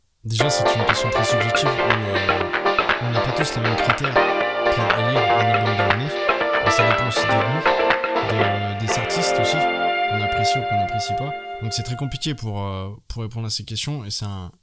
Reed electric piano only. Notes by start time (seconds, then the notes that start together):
0.40 A3 F4 G4 D5
0.65 A3 F4 G4 D5
1.15 A3 F4 G4 D5
1.66 A3 F4 G4 D5
2.40 G3 D#4 F4 D5
2.65 G3 D#4 F4 D5
3.15 G3 D#4 F4 D5
4.16 G3 D#4 F4 D5
4.41 A#3 F4 G4 D5
4.65 A#3 F4 G4 D5
5.15 A#3 F4 G4 D5
5.65 A#3 F4 G4 D5
6.41 A#3 E4 A4 D5
6.66 A#3 E4 A4 D5
7.16 A#3 E4 A4 D5
7.65 A#3 E4 C5 A5
8.15 A#3 E4 A4 E5
8.39 A3 F4 G4 D5
8.89 A3 F4 G4 D5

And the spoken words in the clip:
Déjà, c'est une question très subjective où euh, on n'a pas tous les mêmes critères pour élire un album de l'année. Et ça dépend aussi des goûts, de, des artistes aussi, qu'on apprécie ou qu'on n'apprécie pas. Donc c'est très compliqué pour, euh, répondre à ces questions et c'est